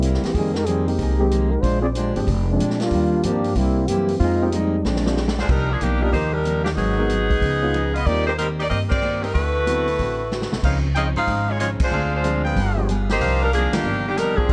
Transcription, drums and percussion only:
0.02 closed hi-hat
0.14 snare
0.23 snare, open hi-hat
0.34 kick, open hi-hat
0.55 snare
0.66 closed hi-hat
0.88 open hi-hat
0.99 kick, open hi-hat
1.31 closed hi-hat
1.63 kick, open hi-hat
1.95 closed hi-hat
2.16 open hi-hat
2.27 kick, open hi-hat
2.60 closed hi-hat
2.70 snare
2.80 snare, open hi-hat
2.91 kick, open hi-hat
3.23 closed hi-hat
3.44 open hi-hat
3.55 kick, open hi-hat
3.88 closed hi-hat
4.08 open hi-hat
4.20 kick, open hi-hat
4.52 closed hi-hat
4.85 snare
4.96 snare
5.06 snare
5.17 snare
5.28 snare
5.38 snare
5.49 kick, crash
5.81 closed hi-hat
6.13 kick, open hi-hat
6.45 closed hi-hat
6.66 snare, open hi-hat
6.77 kick, open hi-hat
7.10 closed hi-hat
7.30 kick, open hi-hat
7.42 kick, open hi-hat
7.74 closed hi-hat
7.95 open hi-hat
8.06 kick, open hi-hat
8.38 closed hi-hat
8.60 open hi-hat
8.71 kick, open hi-hat
8.92 kick, crash
9.24 open hi-hat
9.35 kick, open hi-hat
9.67 closed hi-hat
9.88 open hi-hat
9.99 kick, open hi-hat
10.32 snare
10.42 snare
10.53 snare
10.63 kick, crash
10.96 closed hi-hat
11.16 open hi-hat
11.27 kick, open hi-hat
11.60 closed hi-hat
11.80 kick, crash
12.24 closed hi-hat
12.56 kick, open hi-hat
12.89 closed hi-hat
13.09 snare, open hi-hat
13.21 kick, open hi-hat
13.53 closed hi-hat
13.73 snare, ride
14.17 snare, closed hi-hat
14.38 kick
14.49 kick, open hi-hat

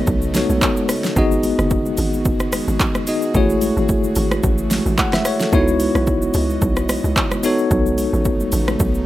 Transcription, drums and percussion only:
0.07 kick, shaker
0.22 shaker
0.34 snare, open hi-hat, high conga, shaker
0.50 high conga, shaker
0.62 kick, clap, low conga, shaker
0.77 high conga, shaker
0.89 cross-stick, open hi-hat, shaker
1.04 snare, shaker
1.16 kick, low conga, shaker
1.31 high conga, shaker
1.43 open hi-hat, high conga, shaker
1.59 cross-stick, shaker
1.70 kick, low conga, shaker
1.86 high conga, shaker
1.97 open hi-hat, low conga, shaker
2.13 high conga, shaker
2.25 kick, shaker
2.40 cross-stick, shaker
2.52 cross-stick, open hi-hat, high conga, shaker
2.68 high conga, shaker
2.80 kick, clap, low conga, shaker
2.95 cross-stick, high conga, shaker
3.07 open hi-hat, shaker
3.22 shaker
3.34 kick, low conga, shaker
3.50 high conga, shaker
3.61 open hi-hat, high conga, shaker
3.77 shaker
3.89 kick, low conga, shaker
4.04 high conga, shaker
4.15 open hi-hat, low conga, shaker
4.31 cross-stick, high conga, shaker
4.43 kick, shaker
4.58 shaker
4.71 snare, open hi-hat, high conga, shaker
4.86 high conga, shaker
4.98 kick, clap, low conga, shaker
5.13 cross-stick, snare, high conga, shaker
5.25 cross-stick, open hi-hat, shaker
5.40 snare, shaker
5.53 kick, low conga, shaker
5.68 high conga, shaker
5.80 open hi-hat, high conga, shaker
5.95 cross-stick, shaker
6.07 kick, low conga, shaker
6.22 high conga, shaker
6.34 open hi-hat, low conga, shaker
6.50 high conga, shaker
6.62 kick, shaker
6.76 cross-stick, shaker
6.89 cross-stick, open hi-hat, high conga, shaker
7.04 high conga, shaker
7.16 kick, clap, low conga, shaker
7.31 cross-stick, high conga, shaker
7.43 open hi-hat, shaker
7.58 shaker
7.71 kick, low conga, shaker
7.86 high conga, shaker
7.98 open hi-hat, high conga, shaker
8.14 shaker
8.25 kick, low conga, shaker
8.40 high conga, shaker
8.52 open hi-hat, low conga, shaker
8.68 cross-stick, high conga, shaker
8.80 kick, shaker
8.94 shaker

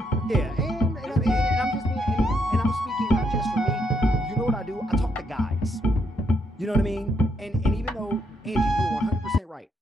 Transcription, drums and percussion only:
0.00 high woodblock
0.12 taiko low-mid, taiko mid, taiko high, high woodblock
0.23 taiko high
0.35 taiko, taiko low-mid, taiko mid, taiko high, high woodblock
0.58 taiko low-mid, taiko mid
0.69 taiko high, high woodblock
0.80 taiko low-mid, taiko mid, taiko high, high woodblock
1.04 high woodblock
1.16 taiko low-mid, taiko mid, taiko high
1.27 taiko, taiko low-mid, taiko high, high woodblock
1.39 taiko low-mid
1.51 taiko low-mid
1.62 taiko high
1.73 taiko high, high woodblock
1.85 taiko low-mid
1.96 taiko high
2.08 taiko low-mid, taiko high
2.18 taiko, taiko high, high woodblock
2.31 taiko low-mid
2.53 taiko low-mid, taiko high
2.65 taiko low-mid, taiko high, high woodblock
2.99 taiko high
3.10 taiko, taiko mid, taiko high, high woodblock
3.22 taiko mid
3.34 taiko mid
3.45 taiko high
3.56 taiko high, high woodblock
3.68 taiko mid
3.79 taiko high
3.90 taiko mid, taiko high
4.02 taiko, taiko high, high woodblock
4.14 taiko mid
4.36 taiko mid, taiko high
4.48 taiko mid, taiko high, high woodblock
4.83 taiko high
4.93 taiko, taiko low-mid, taiko high, high woodblock
5.16 taiko rim
5.39 taiko low-mid, taiko high, high woodblock
5.51 taiko low-mid
5.61 taiko low-mid, taiko high
5.73 taiko high
5.84 taiko, taiko high, high woodblock
5.96 taiko low-mid
6.18 taiko low-mid, taiko high
6.29 taiko low-mid, taiko high, high woodblock
6.64 taiko high
6.75 taiko, taiko low-mid, taiko mid, taiko high, high woodblock
6.97 high woodblock
7.09 taiko low-mid, taiko mid, taiko high
7.20 taiko low-mid, taiko mid, taiko high, high woodblock
7.54 taiko low-mid, taiko mid, taiko high
7.65 taiko, taiko low-mid, taiko mid, taiko high, high woodblock
7.88 taiko rim
8.00 taiko high
8.11 taiko high, high woodblock
8.45 taiko high
8.55 taiko, taiko low-mid, taiko high, high woodblock
8.67 taiko low-mid
8.79 taiko low-mid
8.90 taiko high
9.00 taiko high, high woodblock
9.12 taiko low-mid
9.24 taiko high
9.34 taiko low-mid

